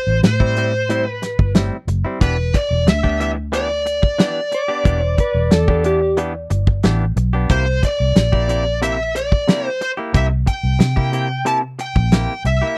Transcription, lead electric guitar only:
0.00 0.20 C5 medium
0.25 1.08 C5 medium
1.08 1.52 B4 medium
2.22 2.56 B4 medium
2.55 2.88 D5 medium
2.89 3.19 E5 loud
3.21 3.30 E5 medium
3.54 6.80 D5 medium
7.51 7.81 C5 medium
7.85 8.79 D5 medium
8.83 9.13 E5 medium
9.16 9.67 D5 medium
9.67 9.81 C5 medium
9.81 9.90 C5 medium
10.16 10.25 E5 medium
10.48 11.47 G5 medium
11.47 11.56 A5 loud
11.81 12.42 G5 medium
12.47 12.77 E5 medium

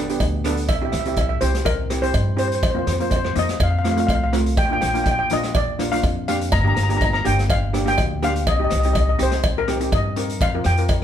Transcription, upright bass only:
0.00 0.17 G1 medium
0.21 0.69 D2 medium
0.69 0.91 C2 loud
0.93 1.38 C2 medium
1.42 2.11 C2 medium
2.14 2.63 G2 medium
2.63 2.85 F2 loud
2.87 3.32 F2 medium
3.36 3.58 F2 medium
3.60 4.05 F2 medium
4.08 4.57 C2 medium
4.57 4.80 A#1 loud
4.83 5.27 A#1 medium
5.31 6.00 A#1 medium
6.03 6.54 F2 medium
6.53 6.75 G1 loud
6.77 7.21 G1 medium
7.26 7.95 G1 medium
7.98 8.47 D2 medium
8.47 8.69 C2 loud
8.72 9.16 C2 medium
9.20 9.89 C2 medium
9.92 10.41 G2 medium
10.41 10.63 F2 medium
10.65 11.04 F2 medium

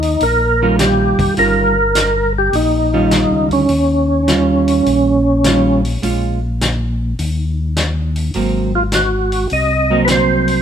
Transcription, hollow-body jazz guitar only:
0.62 1.35 D#3 medium
0.62 1.35 G3 medium
0.62 1.35 C#4 medium
0.62 1.35 F4 medium
1.37 1.74 D#3 medium
1.37 1.74 G3 medium
1.37 1.74 C#4 medium
1.37 1.74 F4 medium
2.94 3.66 D#3 medium
2.94 3.66 G3 medium
2.94 3.67 C#4 medium
2.94 3.67 F4 medium
4.27 5.18 D#3 soft
4.27 5.18 G3 medium
4.27 5.18 C#4 soft
4.27 5.19 F4 medium
5.45 5.80 D#3 medium
5.45 5.81 G3 medium
5.45 5.81 C#4 medium
5.45 5.81 F4 medium
6.02 6.38 G#3 medium
6.02 6.39 C#4 medium
6.02 6.39 F4 medium
8.35 8.70 F#3 medium
8.35 8.71 A#3 medium
8.35 8.71 C4 medium
9.90 10.62 F#3 medium
9.90 10.62 A#3 medium
9.90 10.62 C4 medium

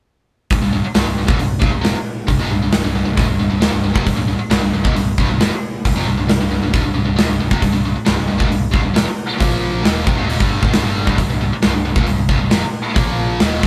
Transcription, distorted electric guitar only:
0.52 0.61 C2 medium
0.52 0.61 G2 medium
0.62 0.71 C2 medium
0.62 0.71 G2 medium
0.73 0.83 C2 medium
0.73 0.84 G2 medium
0.84 muted distorted electric guitar stroke medium
0.95 1.04 C2 medium
0.95 1.05 G2 loud
1.06 1.16 C2 medium
1.06 1.16 G2 medium
1.18 1.27 C2 medium
1.18 1.27 G2 medium
1.27 1.38 D#2 medium
1.27 1.38 A#2 medium
1.39 1.57 C2 medium
1.39 1.57 G2 medium
1.60 1.70 C2 medium
1.60 1.70 G2 loud
1.71 1.81 C2 medium
1.71 1.82 G2 medium
1.81 1.93 F2 medium
1.81 1.93 C3 loud
2.27 2.39 C2 medium
2.27 2.39 G2 medium
2.39 2.50 F2 medium
2.39 2.50 C3 loud
2.51 2.61 C2 medium
2.51 2.61 G2 medium
2.62 2.71 C2 medium
2.62 2.72 G2 medium
2.72 2.83 C2 medium
2.72 2.83 G2 medium
2.84 2.94 C2 medium
2.84 2.94 G2 medium
2.95 3.04 C2 medium
2.95 3.04 G2 medium
3.05 3.16 C2 medium
3.05 3.17 G2 medium
3.17 3.26 D2 medium
3.17 3.27 A2 loud
3.27 3.38 C2 medium
3.27 3.39 G2 medium
3.39 3.49 C2 medium
3.39 3.49 G2 medium
3.50 3.60 C2 medium
3.50 3.61 G2 medium
3.61 3.71 D#2 medium
3.61 3.72 A#2 loud
3.72 3.82 C2 medium
3.72 3.83 G2 medium
3.84 3.93 C2 medium
3.84 3.94 G2 medium
3.94 4.04 F2 medium
3.94 4.05 C3 medium
4.04 4.15 C2 medium
4.04 4.15 G2 medium
4.16 4.26 C2 medium
4.16 4.26 G2 medium
4.27 4.38 C2 medium
4.27 4.39 G2 medium
4.39 muted distorted electric guitar stroke medium
4.50 4.61 C2 medium
4.50 4.61 G2 loud
4.62 4.72 C2 medium
4.62 4.73 G2 medium
4.73 4.84 C2 medium
4.73 4.85 G2 medium
4.84 4.95 D#2 medium
4.84 4.95 A#2 loud
4.96 5.14 C2 medium
4.96 5.14 G2 medium
5.20 5.29 C2 medium
5.20 5.29 G2 loud
5.31 5.40 C2 medium
5.31 5.41 G2 medium
5.41 5.51 F2 loud
5.41 5.51 C3 loud
5.85 5.95 C2 medium
5.85 5.96 G2 medium
5.96 6.06 F2 medium
5.96 6.06 C3 medium
6.07 6.16 C2 medium
6.07 6.17 G2 medium
6.18 6.27 C2 medium
6.18 6.27 G2 medium
6.28 6.39 C2 medium
6.28 6.39 G2 medium
6.40 6.50 C2 medium
6.40 6.50 G2 medium
6.51 6.61 C2 medium
6.51 6.62 G2 medium
6.62 6.73 C2 medium
6.62 6.74 G2 medium
6.73 6.83 D2 loud
6.73 6.83 A2 loud
6.83 6.93 C2 medium
6.83 6.94 G2 medium
6.94 7.03 C2 medium
6.94 7.04 G2 medium
7.05 7.16 C2 medium
7.05 7.17 G2 medium
7.16 7.27 D#2 loud
7.16 7.28 A#2 loud
7.30 7.38 C2 medium
7.30 7.39 G2 medium
7.40 7.51 C2 medium
7.40 7.51 G2 medium
7.51 7.61 F2 medium
7.51 7.62 C3 medium
7.62 7.72 C2 medium
7.62 7.72 G2 medium
7.73 7.84 C2 medium
7.73 7.84 G2 medium
7.85 7.95 C2 medium
7.85 7.96 G2 medium
7.96 muted distorted electric guitar stroke medium
8.06 8.16 C2 loud
8.06 8.16 G2 loud
8.17 8.27 C2 medium
8.17 8.28 G2 medium
8.28 8.38 C2 medium
8.28 8.39 G2 medium
8.38 8.50 D#2 medium
8.38 8.50 A#2 loud
8.50 8.68 C2 medium
8.50 8.69 G2 medium
8.71 8.82 C2 medium
8.71 8.82 G2 loud
8.83 8.93 C2 medium
8.83 8.94 G2 medium
8.94 9.05 F2 medium
8.94 9.05 C3 loud
9.38 9.82 A#2 medium
9.38 9.82 F3 loud
9.38 9.83 A#3 loud
9.82 10.04 D#2 medium
9.82 10.05 A#2 loud
9.82 10.06 D#3 loud
10.05 10.16 F2 medium
10.05 10.17 C3 loud
10.16 10.26 C2 medium
10.16 10.27 G2 medium
10.27 10.38 D#2 medium
10.27 10.38 A#2 loud
10.38 10.61 G2 medium
10.38 10.61 D3 medium
10.38 10.61 G3 loud
10.61 10.72 G#2 medium
10.61 10.73 D#3 medium
10.73 10.83 C2 medium
10.73 10.82 G2 loud
10.84 11.05 G2 medium
10.84 11.06 D3 medium
10.84 11.06 G3 loud
11.06 11.17 C2 medium
11.06 11.17 G2 medium
11.19 11.29 C2 medium
11.19 11.29 G2 medium
11.30 11.40 C2 medium
11.30 11.41 G2 medium
11.41 11.52 C2 medium
11.41 11.53 G2 medium
11.53 muted distorted electric guitar stroke medium
11.63 11.73 C2 loud
11.63 11.72 G2 loud
11.74 11.84 C2 medium
11.74 11.84 G2 medium
11.85 11.96 C2 medium
11.85 11.96 G2 medium
11.96 12.07 D#2 medium
11.96 12.07 A#2 medium
12.08 12.25 C2 medium
12.08 12.26 G2 medium
12.29 12.38 C2 medium
12.29 12.38 G2 loud
12.39 12.50 C2 medium
12.39 12.51 G2 medium
12.51 12.62 F2 medium
12.51 12.62 C3 loud
12.95 13.40 A#2 medium
12.95 13.40 F3 loud
12.95 13.40 A#3 loud
13.40 13.62 D#2 medium
13.40 13.62 A#2 medium
13.40 13.63 D#3 loud
13.63 13.67 F2 medium
13.63 13.67 C3 loud

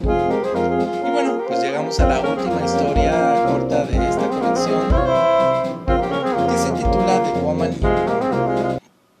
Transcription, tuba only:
0.03 0.30 F1 loud
0.52 0.79 F2 medium
1.98 2.25 A#1 medium
2.46 2.96 F2 medium
2.95 3.22 A#1 medium
3.43 3.94 C2 loud
3.92 4.19 F1 medium
4.42 4.92 A#1 medium
4.91 5.18 C2 medium
5.39 5.61 C2 medium
5.63 5.87 A#1 medium
5.87 6.14 A#1 medium
6.37 6.86 F2 medium
6.85 7.12 A#1 medium
7.33 7.84 F2 medium
7.83 8.10 F1 medium
8.31 8.79 C2 medium

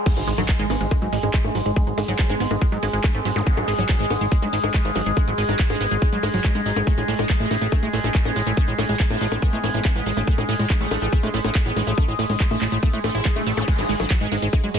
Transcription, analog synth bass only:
0.17 0.23 G#1 medium
0.27 0.33 G#1 loud
0.38 0.44 G#1 medium
0.59 0.65 G#1 medium
0.70 0.76 G#1 medium
0.81 0.87 G#1 medium
1.02 1.08 G#2 medium
1.13 1.19 G#1 loud
1.23 1.29 G#1 medium
1.45 1.51 G#1 loud
1.55 1.61 G#1 loud
1.66 1.72 G#1 loud
1.87 1.93 G#1 medium
1.98 2.04 G#1 loud
2.08 2.14 G#1 medium
2.30 2.36 G#1 medium
2.40 2.46 G#1 loud
2.51 2.57 G#1 medium
2.72 2.78 G#2 medium
2.83 2.89 G#1 loud
2.93 2.99 G#1 medium
3.15 3.21 G#1 medium
3.25 3.31 G#1 loud
3.36 3.42 G#1 loud
3.57 3.63 G#1 medium
3.68 3.74 G#1 loud
3.79 3.85 G#1 loud
4.00 4.06 G#1 medium
4.10 4.16 G#1 loud
4.21 4.27 G#1 medium
4.42 4.48 G#2 medium
4.53 4.59 G#1 loud
4.64 4.70 G#1 medium
4.85 4.91 G#1 medium
4.96 5.02 G#1 loud
5.06 5.12 G#1 loud
5.27 5.33 G#1 medium
5.38 5.44 G#1 loud
5.49 5.55 G#1 medium
5.70 5.76 G#1 medium
5.81 5.87 G#1 loud
5.91 5.97 G#1 medium
6.13 6.19 G#2 medium
6.23 6.29 G#1 loud
6.34 6.40 G#1 medium
6.55 6.61 G#2 medium
6.66 6.72 G#1 loud
6.76 6.82 G#1 medium
6.98 7.04 A1 medium
7.08 7.14 A1 loud
7.19 7.25 A1 loud
7.40 7.46 A1 medium
7.51 7.57 A1 loud
7.62 7.68 A1 medium
7.83 7.89 A2 medium
7.93 7.99 A1 loud
8.04 8.10 A1 medium
8.25 8.31 A1 medium
8.36 8.42 A1 loud
8.47 8.53 A1 loud
8.68 8.74 A1 medium
8.79 8.85 A1 loud
8.89 8.95 A1 medium
9.10 9.16 A1 medium
9.21 9.27 A1 medium
9.32 9.38 A1 medium
9.53 9.59 A2 medium
9.64 9.70 A1 loud
9.74 9.80 A1 medium
9.96 10.02 A1 medium
10.06 10.12 A1 loud
10.17 10.23 A1 medium
10.38 10.44 A1 medium
10.49 10.55 A1 loud
10.59 10.65 A1 medium
10.81 10.87 A1 medium
10.91 10.97 A1 loud
11.02 11.08 A1 medium
11.23 11.29 A2 medium
11.34 11.40 A1 loud
11.44 11.51 A1 loud
11.66 11.72 A1 medium
11.76 11.82 A1 loud
11.87 11.93 A1 medium
12.08 12.14 A1 medium
12.19 12.25 A1 loud
12.30 12.36 A1 medium
12.51 12.57 A1 medium
12.62 12.68 A1 loud
12.72 12.78 A1 medium
12.93 12.99 A2 medium
13.04 13.10 A1 loud
13.15 13.21 A1 medium
13.36 13.42 A2 loud
13.47 13.53 A1 loud
13.57 13.63 A1 medium
13.79 13.85 G#1 medium
13.89 13.95 G#1 loud
14.00 14.06 G#1 medium
14.21 14.27 G#1 medium
14.32 14.38 G#1 loud
14.42 14.48 G#1 medium
14.64 14.70 G#2 medium
14.74 14.79 G#1 loud

